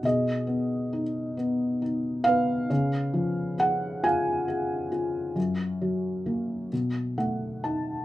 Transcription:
<<
  \new Staff \with { instrumentName = "Felt piano" } { \time 6/8 \key cis \dorian \tempo 4. = 45 << { dis''4 r4. eis''8~ | eis''4 fis''8 gis''4.~ | gis''2 fis''8 a''8 | } \\ { gis'4. r4 b'8~ | b'4 r8 eis''4.~ | eis''2 r4 | } >> }
  \new Staff \with { instrumentName = "Felt piano" } { \time 6/8 \key cis \dorian b,8 b8 dis'8 b8 dis'8 b8 | cis8 eis8 gis'8 eis'8 gis'8 eis'8 | fis,8 fis8 ais8 b,8 a8 dis'8 | }
>>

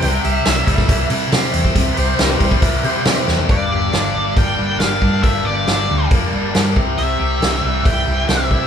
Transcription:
<<
  \new Staff \with { instrumentName = "Lead electric guitar" } { \time 4/4 \key g \dorian \tempo 4 = 138 r1 | r1 | d''2 g''4 f''4 | e''8 d''4. r2 |
e''2 g''4 e''4 | }
  \new Staff \with { instrumentName = "Tonewheel organ" } { \time 4/4 \key g \dorian g''8 e''2 r4. | r8 <b' c''>8 <e g c' bes'>8 <b' c''>8 bes'8 <g' c''>8 <e g c'>8 r8 | <g' bes' d''>1~ | <g' bes' d''>2.~ <g' bes' d''>8 <e' g' c''>8~ |
<e' g' c''>1 | }
  \new Staff \with { instrumentName = "Overdriven electric guitar" } { \time 4/4 \key g \dorian c8 g'8 e'8 g8 e8 e'8 g'8 e'8 | c8 g'8 e'8 g8 e8 e'8 g'8 e'8 | g,8 g'8 d'8 g8 bes8 d'8 g'8 d'8 | g,8 g'8 d'8 g8 bes8 d'8 g'8 c8 |
c8 g'8 e'8 e8 g8 e'8 g'8 e'8 | }
  \new Staff \with { instrumentName = "Overdriven electric guitar" } { \clef bass \time 4/4 \key g \dorian c8 g8 c8 g8 e'8 g8 c'8 c8 | c8 g8 c8 g8 e'8 g8 c'8 c8 | g,8 d8 d8 g8 d'8 g8 bes8 d'8 | g,8 d8 d8 g8 d'8 g8 bes8 c8 |
c8 g8 c8 g8 e'8 g8 c'8 e'8 | }
  \new Staff \with { instrumentName = "Fingered electric bass" } { \clef bass \time 4/4 \key g \dorian c,8 c,8 c,8 c,8 c,8 c8 c8 e,8 | c,8 c,8 c,8 c,8 c,8 c8 c8 e,8 | g,,8 g,,8 g,,8 g,,8 g,,8 g,,8 g,,8 g,8 | g,,8 g,,8 g,,8 d,8 f,8 g,,8 g,8 c,8 |
c,8 c,8 c,8 c,8 c,8 c,8 c,8 c8 | }
  \new DrumStaff \with { instrumentName = "Drums" } \drummode { \time 4/4 hho8 hho8 <hho sn>8 <hho bd>16 <bd sn>16 <hho bd>8 hho8 <hho sn>8 hho16 bd16 | <hho bd>8 hho8 <hho sn>8 <hho bd>16 bd16 <hho bd>8 hho8 <hho sn>8 sn16 tomfh16 | <hho bd>4 <hho sn>4 <hho bd>4 <hho sn>8 bd8 | <hho bd>4 <hho sn>4 <hho bd>4 <hho sn>8 bd8 |
hho4 <hho sn>4 <hho bd>4 <hho sn>8 bd8 | }
>>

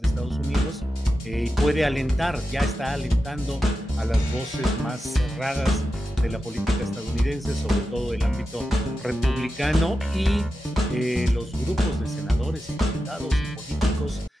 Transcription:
<<
  \new Staff \with { instrumentName = "Fingered electric bass" } { \clef bass \time 4/4 \key bes \lydian \tempo 4 = 118 d,8 d,8. r16 c,8. r16 c,8 d,8 g,,8 | g,,8 g,,8. r16 a,,8. r16 bes,,8 r8 cis,8 | d,8 r16 d16 r16 d16 r16 c16 d8 r16 d,16 d,8 g,,8 | g,,8 r16 g,16 r16 g,16 r16 d,16 r8 d,8 g,16 r16 g,,16 b,,16 |
c,8 r16 c16 r16 c16 r16 bes,16 c8 r16 c,16 c,8 des,8 | d,8 r16 d16 r16 d16 r16 f,16 r8 d,8 r16 d,16 d8 | d,8 r16 d16 r16 d16 r16 c16 d8 r16 d,16 d,8 g,,8 | }
  \new DrumStaff \with { instrumentName = "Drums" } \drummode { \time 4/4 <hh bd>16 hh8 hh16 <hc bd sn>16 hh8 hh16 <hh bd>16 hh8 hh16 <hc bd sn>16 hh8 hh16 | <hh bd>16 hh16 hho16 hh16 <hc bd sn>16 hh16 hho16 hh16 <hh bd>16 hh16 hho16 hh16 <hc bd sn>16 hh16 hho16 hh16 | <cymc bd>16 hh16 hho16 hh16 <hc bd sn>16 hh16 hho16 hh16 <hh bd>16 hh16 hho16 hh16 <hc bd sn>16 hh16 hho16 hh16 | <hh bd>16 hh16 hho16 hh16 <hc bd sn>16 hh16 hho16 hh16 <hh bd>16 hh16 hho16 hh16 <hc bd sn>16 hh16 hho16 hh16 |
<hh bd>16 hh16 hho16 hh16 <hc bd sn>16 hh16 hho16 hh16 <hh bd>16 hh16 hho16 hh16 <hc bd sn>16 hh16 hho16 hh16 | <hh bd>16 hh16 hho16 hh16 <hc bd sn>16 hh16 hho16 hh16 <hh bd>16 hh16 hho16 hh16 <hc bd sn>16 hh16 hho16 hh16 | <hh bd>16 hh16 hho16 hh16 <hc bd sn>16 hh16 hho16 hh16 <hh bd>16 hh16 hho16 hh16 <hc bd sn>16 hh16 hho16 hh16 | }
>>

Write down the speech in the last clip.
de Estados Unidos eh, y puede alentar, ya está alentando a las voces más cerradas de la política estadounidense, sobre todo del ámbito republicano y eh, los grupos de senadores y diputados y políticos